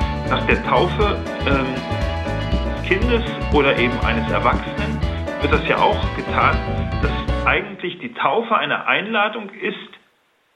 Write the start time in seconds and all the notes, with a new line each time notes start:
Already playing: D3 F#3 A3 B3 D4 F#4 D5 A5
0.00 D2 D4 A4 C#5, kick, closed hi-hat, muted conga
0.14 muted clean electric guitar stroke, closed hi-hat
0.25 A1 D3 A3 C#4, muted clean electric guitar stroke, closed hi-hat, muted conga, high conga
0.38 D4 A4 C#5, closed hi-hat
0.50 muted clean electric guitar stroke, kick, snare, muted conga, high conga
0.64 D3 A3 C#4, muted clean electric guitar stroke, closed hi-hat, high conga
0.75 D2 D4 A4 C#5, snare, open hi-hat, low conga
0.89 B2, muted clean electric guitar stroke, closed hi-hat
1.00 E2 D3 E3 G#3 E4 G#4 D5 G#5, kick, closed hi-hat, low conga
1.14 muted clean electric guitar stroke, closed hi-hat
1.25 F#3 G#3 D4, muted clean electric guitar stroke, closed hi-hat, muted conga, high conga
1.39 E2 G#3 D4 E4 G#4 D5, closed hi-hat
1.50 E3, muted clean electric guitar stroke, kick, snare, muted conga
1.64 F#3 G#3 D4, muted clean electric guitar stroke, closed hi-hat
1.75 E3 E4 G#4 D5, closed hi-hat, muted conga, high conga, low conga
1.89 G#2 F#3 G#3 D4 E4 G#4 D5, closed hi-hat
2.00 E2 E4 G#4 D5, kick, closed hi-hat, muted conga
2.15 muted clean electric guitar stroke, closed hi-hat
2.25 G#1 F#3 G#3 D4, muted clean electric guitar stroke, closed hi-hat, high conga
2.40 E4 G#4 D5, closed hi-hat
2.50 B1 E4 G#4 D5, kick, snare, muted conga, high conga
2.65 F#3 G#3 D4, muted clean electric guitar stroke, closed hi-hat, high conga
2.76 A1, muted clean electric guitar stroke, open hi-hat, low conga
2.90 E3 E4 G#4 D5, closed hi-hat
3.01 B1 B2 D3 F#3 A3 D4 A4 C#5 F#5, kick, closed hi-hat, muted conga, low conga
3.16 muted clean electric guitar stroke, closed hi-hat
3.25 D3 A3 C#4, muted clean electric guitar stroke, closed hi-hat, high conga
3.40 B1 A3 C#4 D4 A4 C#5, closed hi-hat
3.52 muted clean electric guitar stroke, kick, snare, muted conga
3.65 D3 A3 C#4, muted clean electric guitar stroke, closed hi-hat
3.77 A1 B2 D4 A4 C#5, closed hi-hat, muted conga, high conga, low conga
3.90 D3 A3 C#4 D4 A4 C#5, closed hi-hat
4.02 D2 D4 A4 C#5, kick, closed hi-hat
4.15 muted clean electric guitar stroke, closed hi-hat
4.26 A1 D3 A3 C#4, muted clean electric guitar stroke, closed hi-hat, high conga
4.40 D4 A4 C#5, closed hi-hat
4.51 muted clean electric guitar stroke, kick, snare, high conga
4.65 D3 A3 C#4, muted clean electric guitar stroke, closed hi-hat, high conga
4.76 D2 D4 A4 C#5, open hi-hat, muted conga, low conga
4.90 B2, muted clean electric guitar stroke, closed hi-hat
5.01 E2 D3 E3 G#3 B3 E4 G#4 D5 E5, kick, closed hi-hat
5.15 muted clean electric guitar stroke, closed hi-hat
5.26 F#3 G#3 D4, muted clean electric guitar stroke, closed hi-hat, high conga
5.40 E2 G#3 D4 E4 G#4 D5, closed hi-hat
5.51 E3, muted clean electric guitar stroke, kick, snare, muted conga
5.65 F#3 G#3 D4, muted clean electric guitar stroke, closed hi-hat
5.77 E3 E4 G#4 D5, closed hi-hat, muted conga, high conga, low conga
5.90 E2 F#3 G#3 D4 E4 G#4 D5, closed hi-hat
6.01 A1 C#3 G3 A3 B3 E4 G4 B4 C#5 G5, kick, snare
6.16 muted clean electric guitar stroke, snare
6.26 E1 G3 B3 C#4, muted clean electric guitar stroke, muted conga, high conga
6.41 F#1 G4 B4 C#5, high tom
6.51 G4 B4 C#5, kick, mid tom, muted conga, high conga
6.66 G1 G3 B3 C#4, muted clean electric guitar stroke, high conga
6.77 A1, muted clean electric guitar stroke, floor tom, muted conga, low conga
6.92 A1 A2 E3 G4 B4 C#5, floor tom
7.02 B1 D3 A3 B3 C#4 D4 F#4 A4 C#5 F#5, kick, snare, high conga
7.27 B1 D3 A3 C#4 D4 A4 C#5 F#5, kick, crash, high conga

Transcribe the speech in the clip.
Nach der Taufe ähm, des Kindes oder eben eines Erwachsenen wird das ja auch getan, dass eigentlich die Taufe eine Einladung ist,